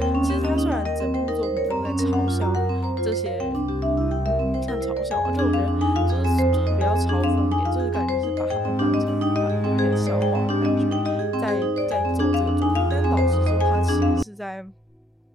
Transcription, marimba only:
0.02 0.20 G5 loud
0.30 0.48 G4 medium
0.45 0.63 D#5 loud
0.72 0.91 G5 medium
0.85 1.05 D#5 medium
1.14 1.33 G5 medium
1.28 1.47 A#4 medium
1.57 1.76 C#5 medium
1.71 1.90 A#5 medium
1.99 2.18 A#4 medium
2.13 2.32 F#5 medium
2.41 2.60 A#5 medium
2.55 2.74 F#5 medium
2.83 3.02 A#5 medium
2.97 3.17 C5 medium
3.26 3.45 F5 medium
3.40 3.59 G5 medium
3.69 3.88 G4 medium
3.82 4.02 E5 medium
4.12 4.30 G5 medium
4.26 4.44 E5 medium
4.54 4.73 G5 medium
4.68 4.87 A#4 medium
4.97 5.15 D5 medium
5.11 5.30 G#5 loud
5.39 5.58 G#4 medium
5.54 5.72 F5 loud
5.81 6.00 G#5 medium
5.96 6.14 F5 loud
6.24 6.43 G#5 medium
6.39 6.57 C5 loud
6.67 6.85 D#5 medium
6.81 6.99 G#5 loud
7.09 7.28 G#4 medium
7.24 7.42 F5 loud
7.52 7.70 G#5 medium
7.65 7.84 F5 loud
7.94 8.12 G#5 medium
8.09 8.27 C5 loud
8.37 8.55 D#5 medium
8.50 8.69 G5 loud
8.79 8.97 G4 medium
8.94 9.12 D#5 loud
9.22 9.40 G5 medium
9.36 9.54 D#5 loud
9.65 9.83 G5 medium
9.79 9.97 G#4 loud
10.07 10.25 D5 medium
10.22 10.39 G5 loud
10.50 10.68 G4 medium
10.65 10.82 D#5 loud
10.92 11.10 G5 medium
11.06 11.24 D#5 loud
11.34 11.52 G5 medium
11.48 11.66 G#4 loud
11.78 11.95 D5 medium
11.92 12.09 G#5 loud
12.20 12.38 G#4 medium
12.34 12.52 F5 loud
12.62 12.80 G#5 medium
12.75 12.94 F5 loud
13.04 13.22 G#5 medium
13.17 13.36 C5 loud
13.46 13.65 D#5 medium
13.61 13.79 G#5 loud
13.88 14.07 G#4 medium
14.02 14.21 F5 loud

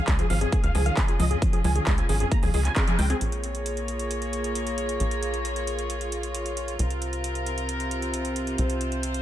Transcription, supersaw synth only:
0.08 0.15 G#4 medium
0.19 0.26 G#4 medium
0.30 0.37 F5 medium
0.41 0.48 G#4 medium
0.52 0.59 G#4 medium
0.64 0.71 F5 medium
0.75 0.82 G#4 medium
0.86 0.93 F5 medium
0.97 1.04 G#4 medium
1.08 1.15 G#4 medium
1.19 1.27 D#5 medium
1.31 1.38 G#4 medium
1.53 1.60 G#4 medium
1.64 1.71 G#5 medium
1.75 1.83 G#4 medium
1.87 1.94 G#4 medium
1.98 2.05 G#5 medium
2.09 2.16 G#4 medium
2.20 2.27 G#4 medium
2.32 2.39 A#5 loud
2.43 2.50 G#4 medium
2.54 2.61 G#4 medium
2.65 2.72 G#5 loud
2.76 2.83 G#4 medium
2.88 2.95 G#4 medium
2.99 3.06 G5 medium
3.10 3.17 G#4 medium

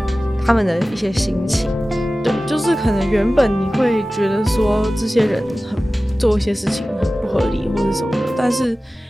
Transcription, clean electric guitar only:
0.00 0.77 G4 medium
1.91 2.28 F4 medium
2.27 2.63 G4 medium
2.64 3.01 A4 medium
3.01 3.38 F4 medium
3.37 3.73 G4 medium
3.73 4.09 A4 loud
4.10 4.46 A4 medium
4.46 5.52 B4 loud
7.41 7.50 A4 medium
7.77 8.13 A#4 medium
8.13 8.49 C5 loud
8.50 8.64 C5 medium

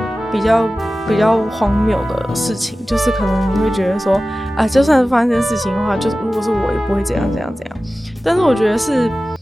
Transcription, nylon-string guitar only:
1.06 1.25 E2 medium
1.06 1.25 B2 medium
1.06 1.25 E3 medium
1.06 1.25 G3 medium
1.06 1.25 B3 medium
1.06 1.25 E4 medium
2.28 2.48 E2 medium
2.28 2.48 B2 medium
2.28 2.48 E3 medium
2.28 2.48 G3 medium
2.28 2.48 B3 medium
2.28 2.48 E4 medium
3.52 3.71 G3 medium
3.52 3.71 A3 medium
3.52 3.71 D4 medium
3.52 3.71 G4 medium
4.74 4.92 G3 medium
4.74 4.92 A3 medium
4.74 4.93 D4 medium
4.74 4.93 G4 medium
5.94 6.13 E2 medium
5.94 6.13 B2 medium
5.94 6.13 E3 medium
5.94 6.13 G#3 medium
5.94 6.13 D4 medium
5.94 6.14 E4 medium
7.15 7.33 E2 medium
7.15 7.33 B2 medium
7.15 7.33 E3 medium
7.15 7.34 G#3 medium
7.15 7.34 D4 medium
7.15 7.34 E4 medium
8.36 8.54 A2 medium
8.36 8.54 E3 medium
8.36 8.55 A3 medium
8.36 8.55 C4 medium
8.36 8.55 E4 medium

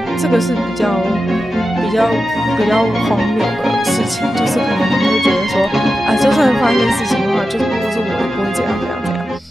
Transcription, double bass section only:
0.07 0.50 F2 medium
0.55 0.98 F2 medium
1.04 1.46 F2 medium
1.51 1.94 F2 medium
1.99 2.04 A#1 medium
2.11 2.16 A#1 soft
2.35 2.40 A#1 medium
2.47 2.51 A#1 medium
2.58 2.63 A#1 soft
2.70 2.75 A#1 medium
2.82 2.87 A#1 soft
2.94 2.98 A#1 medium
3.06 3.11 A#1 soft
3.17 3.22 A#1 soft
3.40 3.45 A#1 medium
3.64 3.69 A#1 soft
3.87 3.92 F#1 medium
3.99 4.04 F#1 medium
4.22 4.27 F#1 medium
4.33 4.38 F#1 medium
4.44 4.49 F#1 medium
4.56 4.61 F#1 medium
4.67 4.72 F#1 medium
4.79 4.84 F#1 medium
4.91 4.96 F#1 medium
5.02 5.07 F#1 medium
5.26 5.31 F#1 medium
5.49 5.54 F#1 medium
5.72 5.77 C#2 loud
5.83 5.88 C#2 medium
6.07 6.11 C#2 medium
6.18 6.23 C#2 medium
6.30 6.34 C#2 medium
6.41 6.45 C#2 medium
6.53 6.57 C#2 medium
6.64 6.68 A#1 loud
6.75 6.80 A#1 medium
6.88 6.92 A#1 medium
7.11 7.16 C2 medium
7.34 7.39 C2 medium
7.59 7.63 F2 medium
7.71 7.75 F2 medium
7.95 8.00 F2 soft
8.07 8.12 F2 medium
8.19 8.24 F2 soft
8.31 8.36 F2 medium
8.43 8.48 F2 soft
8.55 8.60 F2 medium
8.68 8.72 F2 soft
8.80 8.85 F2 soft
9.04 9.08 F2 medium
9.28 9.33 F2 soft

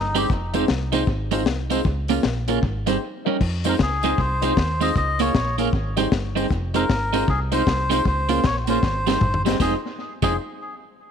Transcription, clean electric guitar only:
0.15 0.25 G3 medium
0.15 0.25 C4 medium
0.15 0.25 D#4 medium
0.54 0.64 G#3 medium
0.54 0.64 C4 medium
0.54 0.64 D#4 loud
0.92 1.02 G#3 medium
0.92 1.03 C4 loud
0.92 1.03 D#4 loud
1.31 1.41 G#3 medium
1.31 1.42 C4 medium
1.31 1.42 D#4 medium
1.70 1.80 G#3 medium
1.70 1.80 C4 medium
1.70 1.81 D#4 medium
2.10 2.19 A#3 medium
2.10 2.19 C#4 medium
2.10 2.20 F4 loud
2.49 2.58 A#3 medium
2.49 2.58 C#4 medium
2.49 2.59 F4 medium
2.87 2.96 G3 loud
2.87 2.97 C4 medium
2.87 2.97 D#4 medium
3.26 3.36 G3 medium
3.26 3.36 C#4 medium
3.26 3.36 D#4 medium
3.65 3.74 G#3 medium
3.65 3.75 C4 medium
3.65 3.75 D#4 loud
4.04 4.13 G#3 medium
4.04 4.13 C4 medium
4.04 4.14 D#4 medium
4.19 muted clean electric guitar stroke soft
4.43 4.52 G#3 medium
4.43 4.52 C4 medium
4.43 4.52 D#4 medium
4.81 4.90 G#3 medium
4.81 4.91 C4 medium
4.81 4.91 D#4 medium
5.20 5.29 A#3 medium
5.20 5.30 C#4 medium
5.20 5.30 F4 medium
5.58 5.68 A#3 medium
5.58 5.68 C#4 medium
5.58 5.68 F4 loud
5.97 6.07 G3 medium
5.97 6.07 C4 medium
5.97 6.07 D#4 loud
6.36 6.45 G3 medium
6.36 6.46 C4 medium
6.36 6.46 D#4 medium
6.74 6.84 G#3 medium
6.74 6.84 C4 medium
6.74 6.84 D#4 loud
7.13 7.23 G#3 medium
7.13 7.23 C4 medium
7.13 7.23 D#4 loud
7.28 muted clean electric guitar stroke soft
7.52 7.61 G#3 medium
7.52 7.62 C4 medium
7.52 7.62 D#4 medium
7.90 8.00 G#3 medium
7.90 8.00 C4 medium
7.90 8.00 D#4 medium
8.29 8.39 A#3 medium
8.29 8.39 C#4 medium
8.29 8.39 F4 medium
8.68 8.77 A#3 medium
8.68 8.78 C#4 medium
8.68 8.78 F4 medium
9.07 9.16 G3 medium
9.07 9.17 C4 medium
9.07 9.17 D#4 loud
9.45 9.55 G3 medium
9.45 9.55 C4 medium
9.45 9.56 D#4 medium
9.60 9.74 G#3 medium
9.60 9.75 C4 medium
9.60 9.75 D#4 medium
10.23 10.31 G#3 medium
10.23 10.32 C4 medium
10.23 10.32 D#4 medium

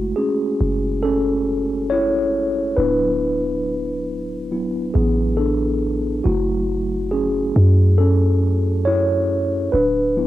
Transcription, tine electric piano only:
0.00 0.56 G#3 medium
0.00 0.13 A3 medium
0.00 0.57 E4 medium
0.00 0.13 F#4 medium
0.16 1.00 C#4 medium
0.16 1.06 G#4 medium
1.03 1.87 C#4 medium
1.03 1.93 A4 medium
1.90 2.74 E4 medium
1.90 2.80 C#5 loud
2.77 3.35 F#3 medium
2.77 3.36 B3 soft
2.77 4.48 D4 medium
2.77 3.36 E4 medium
2.77 4.47 B4 medium
4.51 4.91 F#3 soft
4.51 4.91 B3 soft
4.51 4.91 E4 medium
4.94 5.36 B3 medium
4.94 5.35 G#4 medium
5.37 6.22 D4 medium
5.37 6.27 A4 medium
6.24 9.69 F#3 medium
6.24 7.09 A3 medium
6.24 8.86 E4 medium
6.24 7.14 F#4 medium
7.11 7.96 C#4 medium
7.11 7.95 G#4 medium
7.98 8.83 C#4 medium
7.98 8.88 A4 medium
8.85 9.70 E4 medium
8.85 9.75 C#5 loud
9.72 10.27 D4 medium
9.72 10.27 B4 medium
10.17 10.27 F#3 medium
10.17 10.27 B3 soft
10.17 10.27 E4 medium

